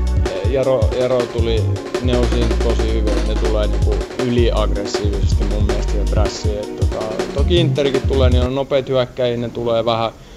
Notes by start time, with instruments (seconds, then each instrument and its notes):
Already playing: sub bass B1, string machine D4 F#4 A4 C#5
0.07 open hi-hat
0.17 kick
0.26 snare, open hi-hat
0.35 snare
0.44 kick, open hi-hat
0.63 open hi-hat
0.82 kick, open hi-hat
0.92 snare
1.01 snare, open hi-hat
1.11 snare
1.20 snare, open hi-hat
1.29 snare
1.38 sub bass A#1, kick, open hi-hat
1.57 sub bass G2, open hi-hat
1.76 snare, open hi-hat
1.86 snare
1.94 snare, open hi-hat
2.04 kick
2.13 sub bass A#1, snare, open hi-hat
2.23 snare, open hi-hat
2.32 snare, open hi-hat
2.42 snare, open hi-hat
2.51 snare, open hi-hat
2.60 string machine C#4 F4 G#4 C5, snare, open hi-hat
2.70 snare, open hi-hat
2.79 snare, open hi-hat
2.88 sub bass A#1, snare, open hi-hat
3.07 sub bass G#1, snare, open hi-hat
3.12 snare, open hi-hat
3.17 snare, open hi-hat
3.26 open hi-hat
3.36 snare
3.45 snare, open hi-hat
3.63 open hi-hat
3.73 snare
3.82 sub bass G#1, kick, open hi-hat
3.92 snare
4.01 snare, open hi-hat
4.10 snare
4.19 snare, open hi-hat
4.29 snare
4.38 sub bass G#1, kick, open hi-hat
4.57 open hi-hat
4.76 open hi-hat
4.85 snare
4.94 snare, open hi-hat
5.04 kick
5.13 sub bass F#1, snare, open hi-hat
5.23 kick
5.32 kick, open hi-hat
5.42 snare
5.51 snare, open hi-hat
5.60 string machine B3 D#4 F#4 A#4, kick
5.69 snare, open hi-hat
5.79 snare
5.88 sub bass G#1, snare, open hi-hat
6.07 open hi-hat
6.17 kick
6.25 snare, open hi-hat
6.35 snare
6.44 kick, open hi-hat
6.63 open hi-hat
6.82 kick, open hi-hat
6.92 snare
7.01 snare, open hi-hat
7.11 snare
7.19 snare, open hi-hat
7.29 snare
7.38 sub bass D#2, kick, open hi-hat
7.57 sub bass C3, open hi-hat
7.76 open hi-hat
7.85 snare
7.94 snare, open hi-hat
8.04 kick
8.13 sub bass D#2, snare, open hi-hat
8.23 kick
8.32 kick, open hi-hat
8.42 snare